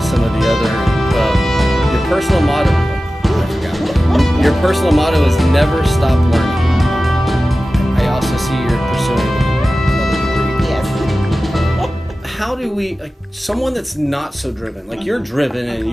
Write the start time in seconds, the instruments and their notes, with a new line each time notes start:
Already playing: fingered electric bass C2, clean electric guitar E3 G3 C4 G4, transistor combo organ C4 E4 G4 E5 B5, string machine C4 E5 G5 E6
0.14 clean electric guitar C3 E3 G3 C4 G4, kick, closed hi-hat
0.39 fingered electric bass C2, clean electric guitar G3 C4 E4 G4, trumpet C5, closed hi-hat
0.63 clean electric guitar E3 G3 C4 G4, trumpet G4, snare, closed hi-hat
0.87 fingered electric bass C2, clean electric guitar G3 C4 G4, kick, closed hi-hat
1.10 clean electric guitar C3 E3 G3 C4 D4 G4, trumpet B4, kick, closed hi-hat
1.22 clean electric guitar E4
1.34 fingered electric bass C2, clean electric guitar G3 C4 G4, kick, closed hi-hat
1.57 fingered electric bass C2, clean electric guitar E3 G3 C4 E4 G4, snare, closed hi-hat
1.82 fingered electric bass D2, clean electric guitar G3 C4 G4, trumpet A4, open hi-hat
2.05 trumpet G4, string machine B4 G5 D6
2.27 fingered electric bass E1, transistor combo organ D4 E4 G4 B4, clean electric guitar D4 G4, kick, snare, crash
2.31 clean electric guitar B3
2.63 fingered electric bass E1, clean electric guitar E3 B3 D4, transistor combo organ D4 E4 G4 B4, kick, snare
2.67 clean electric guitar G4
3.23 fingered electric bass E1, clean electric guitar B3 D4 G4, transistor combo organ D4 E4 G4 B4, kick, snare, crash
3.49 snare
3.61 snare
3.73 snare
3.84 snare
3.95 fingered electric bass E2, clean electric guitar E3 B3 D4 G4, transistor combo organ D4 E4 G4, string machine B4 E5 G5 D6, kick, closed hi-hat
4.18 fingered electric bass E2, clean electric guitar B3 D4 G4, trumpet B4, kick, closed hi-hat
4.41 clean electric guitar E3 B3 D4 G4, trumpet G4, snare, closed hi-hat
4.66 clean electric guitar B3 D4 G4, closed hi-hat
4.90 clean electric guitar E3 B3 D4 G4, trumpet B4, kick, snare, closed hi-hat
5.15 fingered electric bass E2, clean electric guitar B3 D4 G4, closed hi-hat
5.38 fingered electric bass E2, clean electric guitar E3 B3 D4 G4, trumpet A4, snare, closed hi-hat
5.61 fingered electric bass D2, clean electric guitar B3 D4 G4, trumpet G4, kick, closed hi-hat
5.85 fingered electric bass E1, clean electric guitar E3 B3 D4 G4, kick, closed hi-hat
6.08 fingered electric bass E1, clean electric guitar B3 D4 G4, kick, closed hi-hat
6.32 clean electric guitar E3 B3 D4 G4, trumpet G4, snare, closed hi-hat
6.56 fingered electric bass E1, clean electric guitar B3 D4 G4, trumpet F#4, closed hi-hat
6.80 clean electric guitar E3 B3 D4 G4, trumpet G4, kick, snare, closed hi-hat
7.03 fingered electric bass E1, clean electric guitar B3 D4 G4, closed hi-hat
7.27 fingered electric bass B1, clean electric guitar E3 B3 D4 G4, snare, closed hi-hat
7.49 fingered electric bass C2, clean electric guitar G3 C4 G4, transistor combo organ C4 E4 G4, string machine C4 E6, closed hi-hat
7.74 clean electric guitar C3 E3 G3 C4 G4, kick, closed hi-hat
7.98 fingered electric bass C2, clean electric guitar G3 C4 G4, trumpet A4, kick, closed hi-hat
8.21 clean electric guitar C3 E3 G3 C4 E4 G4, trumpet G4, snare, closed hi-hat
8.45 fingered electric bass C2, clean electric guitar G3 C4 G4, closed hi-hat
8.69 clean electric guitar E3 G3 C4 E4 G4, trumpet B4, kick, closed hi-hat
8.93 fingered electric bass C2, clean electric guitar G3 C4 G4, closed hi-hat
9.16 fingered electric bass C2, clean electric guitar C3 E3 G3 C4 E4 G4, trumpet C5, snare, closed hi-hat
9.39 fingered electric bass B1, clean electric guitar G3 C4 G4, string machine A5, kick, closed hi-hat
9.64 fingered electric bass C2, clean electric guitar C3 E3 G3 C4 G4, trumpet E5, kick, closed hi-hat
9.88 fingered electric bass C2, clean electric guitar G3 C4 G4, kick, closed hi-hat
10.11 clean electric guitar C3 E3 G3 C4 E4 G4, snare, closed hi-hat
10.35 fingered electric bass C2, clean electric guitar G3 C4 G4, closed hi-hat
10.58 clean electric guitar E3 G3 C4 E4 G4, kick, snare
10.82 fingered electric bass C2, clean electric guitar G3 C4 G4, transistor combo organ E5, snare
10.95 snare
11.06 fingered electric bass G2, clean electric guitar C3 E3 G3 C4 E4 G4, transistor combo organ G5, snare
11.29 fingered electric bass D2, clean electric guitar G3 C4 G4, transistor combo organ B5, snare
11.43 snare
11.52 fingered electric bass E1, clean electric guitar E3 G3 B3 D4 E4 G4 B4, transistor combo organ D4 E4 G4, string machine E4 G4 B4 D5 G5, trumpet E5, snare